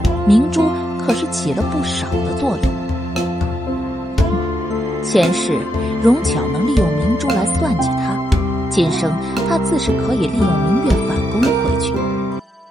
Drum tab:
SD |----r-------r---|----r-------r---|----r-------r---|
FT |o-----o-o--o-o--|o-----o-o--o-o--|o-----o-o--o-o--|
BD |o---------o-----|o---------o-----|o---------o-----|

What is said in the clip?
明珠可是起了不少的作用。前世荣巧能利用明珠来算计他，今生他自是可以利用明月反攻回去。